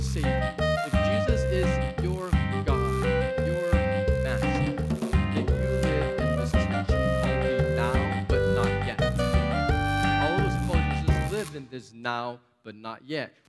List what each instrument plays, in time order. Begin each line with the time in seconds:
Already playing: fingered electric bass C2
0.24 clean electric guitar C4 D#4 G4, clarinet C5, bombo rim, high conga, short guiro
0.41 clarinet D#5, short guiro
0.58 fingered electric bass D#2, clarinet D#5, bombo rim, cowbell, high conga, long guiro
0.77 clarinet F5
0.93 fingered electric bass G2, clean electric guitar C4 D#4 G4, clarinet D#5, bombo low, bombo rim, high conga, short guiro
1.12 short guiro
1.28 fingered electric bass C2, clarinet C5, bombo low, cowbell, high conga, long guiro
1.63 clean electric guitar C4 D#4 G4, bombo rim, high conga, short guiro
1.81 short guiro
1.98 fingered electric bass D#2, bombo rim, cowbell, high conga, long guiro
2.33 fingered electric bass G2, clean electric guitar C4 D#4 G4, bombo low, bombo rim, high conga, low conga, short guiro
2.51 clarinet G4, short guiro
2.67 fingered electric bass C2, clarinet G4, bombo low, cowbell, high conga, long guiro
3.02 clean electric guitar C4 D#4 G4, clarinet B4, bombo rim, high conga, short guiro
3.21 clarinet C5, short guiro
3.37 fingered electric bass D#2, bombo rim, cowbell, high conga, long guiro
3.73 fingered electric bass G2, clean electric guitar C4 D#4 G4, bombo low, bombo rim, high conga, short guiro
3.92 short guiro
4.07 fingered electric bass C2, bombo low, cowbell, high conga, long guiro
4.42 clean electric guitar C4 D#4 G4, bombo rim, high conga, high timbale, short guiro
4.55 high timbale
4.60 low conga, short guiro
4.67 high timbale
4.78 fingered electric bass D#2, bombo rim, cowbell, high conga, long guiro
4.90 low timbale
5.02 low timbale
5.13 fingered electric bass G2, clean electric guitar C4 D#4 F4, bombo low, bombo rim, high conga, low conga, short guiro
5.31 short guiro
5.37 low timbale
5.48 fingered electric bass C2, tenor saxophone G3, clarinet C5, bombo low, bombo rim, cowbell, high conga, long guiro
5.83 clean electric guitar C4 D#4 G4, bombo rim, high conga, short guiro
6.01 bombo rim, short guiro
6.18 fingered electric bass D#2, tenor saxophone C4, clarinet D#5, bombo rim, cowbell, high conga, low conga, long guiro
6.36 tenor saxophone B3, clarinet D5
6.53 fingered electric bass G2, clean electric guitar C4 D#4 G4, tenor saxophone C4, clarinet D#5, bombo low, bombo rim, high conga, low timbale, short guiro
6.71 tenor saxophone D4, clarinet F5, bombo rim, short guiro
6.88 fingered electric bass C2, tenor saxophone C4, clarinet D#5, bombo low, bombo rim, cowbell, high conga, long guiro
7.05 high conga
7.23 tenor saxophone G3, clean electric guitar C4 D#4 G4, clarinet C5, bombo rim, high conga, short guiro
7.41 tenor saxophone G3, clarinet C5, bombo rim, short guiro
7.59 fingered electric bass D#2, bombo rim, cowbell, high conga, low conga, long guiro
7.94 fingered electric bass G2, clean electric guitar C4 D#4 G4, bombo low, bombo rim, high conga, low timbale, short guiro
8.11 bombo rim, short guiro
8.29 fingered electric bass G1, tenor saxophone G3, clarinet B4, bombo low, bombo rim, cowbell, high conga, long guiro
8.47 high conga
8.63 clean electric guitar B3 D4 G4, bombo rim, high conga, short guiro
8.82 bombo rim, short guiro
8.99 fingered electric bass B1, tenor saxophone B3, clarinet D#5, bombo rim, cowbell, high conga, low conga, long guiro
9.16 tenor saxophone B3, clarinet D5, high conga
9.33 fingered electric bass D2, clean electric guitar B3 D4 G4, bombo low, bombo rim, high conga, low timbale, short guiro
9.51 tenor saxophone D4, clarinet F5, bombo rim, short guiro
9.68 fingered electric bass G1, tenor saxophone D4, clarinet G5, bombo low, bombo rim, cowbell, high conga, low conga, long guiro
10.03 clean electric guitar B3 D4 G4, bombo rim, high conga, short guiro
10.21 bombo rim, short guiro
10.38 fingered electric bass B1, bombo rim, cowbell, high conga, low conga, long guiro
10.55 high conga
10.73 fingered electric bass D2, clean electric guitar B3 D4 G4, bombo low, bombo rim, high conga, short guiro
10.91 bombo rim, short guiro
11.08 fingered electric bass C2, tenor saxophone D#3, clean electric guitar C4 D#4 G4, clarinet G5, bombo low, low conga, low timbale, long guiro